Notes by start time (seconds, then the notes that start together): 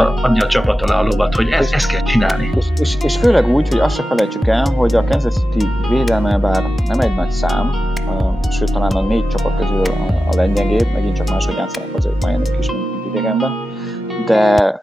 Already playing: D#1 D#3 F#3 C#4 D#4 F#4 G#4 F5 F#5
0.17 A#4 F#5
0.40 F5, finger snap, closed hi-hat
0.64 D#1, kick
0.88 D#1 F#5, closed hi-hat
1.12 F5, closed hi-hat
1.35 D#1 F#4 C5, kick, closed hi-hat
1.82 A#4 F5, closed hi-hat
2.06 F#4 G#4
2.29 F#4, finger snap, closed hi-hat
2.53 D#2 F5, kick
2.77 closed hi-hat
2.89 F#1
3.01 F4, closed hi-hat
3.24 G#1 C3 A#3 F#4 C5, kick, closed hi-hat
3.48 A#4
3.71 F4 G#4, closed hi-hat
3.95 A#4 C5
4.19 A#4, finger snap, closed hi-hat
4.42 G#1, kick
4.66 G#1 C5, closed hi-hat
4.90 A#4, closed hi-hat
5.13 G#1 D#4 F4 C5, kick, closed hi-hat
5.37 G#1, kick
5.60 A#4, closed hi-hat
5.84 F4 G#4
6.08 finger snap, closed hi-hat
6.30 G#1 A#4, kick
6.54 F#4, closed hi-hat
6.78 G#1 F4, kick, closed hi-hat
6.86 closed hi-hat
6.94 closed hi-hat
7.02 D#1 D#3 F#3 C#4 D#4 F#4 F#5, kick, closed hi-hat
7.25 F5
7.49 F#4 G#4, closed hi-hat
7.72 A#4 F#5
7.96 F5, finger snap, closed hi-hat
8.20 D#1, kick
8.44 D#1 F#5, closed hi-hat
8.68 F5, closed hi-hat
8.91 D#1 F#4 C5, kick, closed hi-hat
9.38 A#4 F5, closed hi-hat
9.62 F#4 G#4
9.85 F#4, finger snap, closed hi-hat
10.09 D#2 F5, kick
10.33 closed hi-hat
10.45 F#1
10.57 F4, closed hi-hat
10.80 G#1 C3 A#3 F#4 C5, kick, closed hi-hat
11.04 A#4
11.27 F4 G#4, closed hi-hat
11.51 A#4 C5
11.74 A#4, finger snap, closed hi-hat
11.98 G#1, kick
12.22 G#1 C5, closed hi-hat
12.45 A#4, closed hi-hat
12.69 F4 C5
13.16 A#4
13.40 F4 G#4
13.87 A#4
14.10 F#4
14.34 F4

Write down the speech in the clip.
a, adja a csapat alá a lovat, hogy ez, ezt kell csinálni. És, és, és főleg úgy, hogy azt se felejtsük el, hogy a Kansas City védelme bár nem egy nagy szám, sőt talán a négy csapat közül a, a lényegébb, megint csak máshogy játszanak hazai pályán ők is, mint, mint idegenben. De